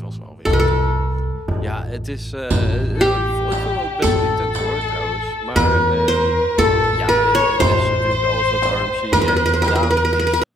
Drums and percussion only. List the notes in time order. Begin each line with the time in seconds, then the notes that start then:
0.22 darbuka ka
0.47 darbuka dum
0.99 darbuka ka
1.48 darbuka dum
2.50 riq, darbuka dum
3.02 riq
3.52 riq, darbuka tek
4.04 riq, darbuka dum
4.55 riq, darbuka tek
4.81 riq, darbuka ka
5.32 darbuka ka
5.57 riq, darbuka dum
6.58 riq, darbuka dum
6.84 riq
7.60 riq, darbuka dum
8.11 riq
8.62 riq, darbuka tek
9.12 riq, darbuka dum
9.63 riq, darbuka tek
9.89 riq, darbuka ka
10.40 darbuka ka